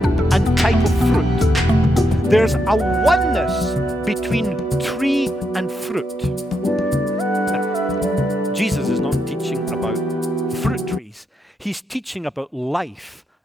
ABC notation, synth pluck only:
X:1
M:4/4
L:1/16
Q:"Swing 16ths" 1/4=109
K:Bm
V:1 name="Synth pluck"
D A z B,2 A,2 B, D z A z A,2 B,2 | z16 | z16 | z16 |
z16 |]